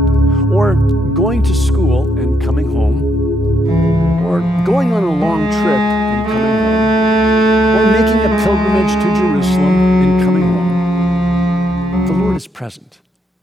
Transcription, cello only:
3.66 E3
4.17 F3
5.21 G#3
6.26 A3
8.32 G#3
9.36 F#3
10.40 F3
11.92 F#3

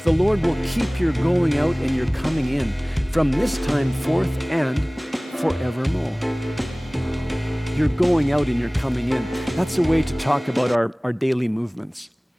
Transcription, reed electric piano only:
0.43 C4 E4 F4 A4
1.16 C4 E4 F4 A4
1.51 C4 E4 F4 G4
3.32 C4 E4 F4 A4
4.05 C4 E4 F4 A4
5.33 C4 E4 F4 D5
6.22 C4 E4 G4 A4
6.94 C4 E4 G4 A4
7.30 C4 E4 G4 A4
9.11 C4 E4 G4 A4
9.83 C4 E4 G4 A4

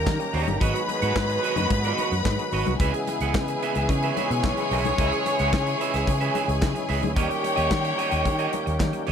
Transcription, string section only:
Already playing: A#4 A#5
0.61 B4 B5
2.80 G#4 G#5
7.16 G4 G5

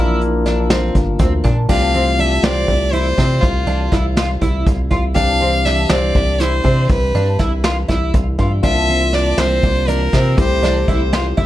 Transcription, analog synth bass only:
Already playing: A#1
0.95 G1
1.19 D2
1.44 A#2
1.69 C2
2.43 C2
2.68 C2
3.18 C3
3.43 C2
3.67 C2
3.92 C2
4.41 C2
4.67 C2
4.91 C2
5.16 C2
5.90 C2
6.15 C2
6.64 C3
6.90 C2
7.15 G2
7.39 C2
7.89 C2
8.14 C2
8.38 G2
8.63 C2
9.38 C2
9.63 C2
10.13 C3
10.38 C2
10.62 C2
10.88 C2
11.37 C2

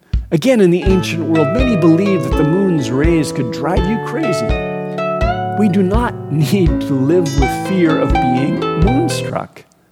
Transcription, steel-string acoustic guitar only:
0.86 A2 E4
1.34 G4
1.59 E3 E4
2.31 E2 C#4
2.78 E4
3.03 E3
3.77 D3 F#4
4.24 A4
4.49 F#3 F#4
5.21 A2
5.69 F#4
5.93 C3
6.40 B2
6.67 A2 C#4
7.12 C#4
7.26 E4
7.39 E3
7.85 C#4
8.11 E2 E4
8.57 G4
8.83 B2

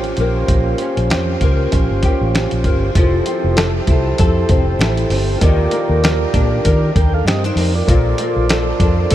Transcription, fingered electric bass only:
Already playing: A1
0.18 A#1
0.48 A#1
0.97 A#1
1.11 F2
1.41 C#2
1.73 A#1
1.91 G1
2.21 A1
2.52 A#1
2.64 G1
2.95 F1
3.44 F1
3.88 C2
4.19 F2
4.49 F1
4.79 A1
5.10 G1
5.41 D#2
5.90 D#2
6.34 A#2
6.65 D#3
6.96 D#2
7.25 G2
7.56 F2
7.88 A#1
8.36 A#1
8.80 F2
9.11 A#2

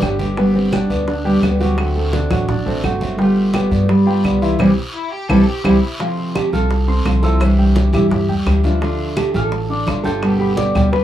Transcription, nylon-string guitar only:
Already playing: D4
0.38 B3
0.55 C4
0.73 D4
1.07 D4
1.43 B3
1.61 C4
2.14 D4
2.49 D4
2.84 A3
3.19 A3
3.55 B3
3.83 A3
3.90 G3
4.60 E3 G3 C4
5.30 E3 G3 C4
5.65 E3 G3 C4
6.35 G4
6.53 A4
7.23 A4
7.41 C5
7.93 G4
8.10 G4
9.17 G4
9.34 A4
10.03 A4
10.39 G4
10.57 D5
10.93 B4

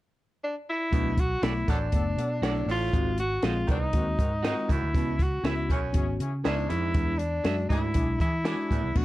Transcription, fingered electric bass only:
0.93 B1
1.43 B1
1.68 A1
1.93 F#1
2.17 B2
2.42 B1
2.66 A1
2.93 G#1
3.43 A#1
3.69 C2
3.94 D#2
4.19 G#2
4.70 C#2
4.82 D2
4.95 C#2
5.43 C#2
5.70 B1
5.95 G#1
6.20 C#3
6.45 C#2
6.71 F2
6.95 E2
7.44 F#2
7.70 G#2
7.96 B1
8.20 E3
8.71 A2
8.83 C2
8.96 B1

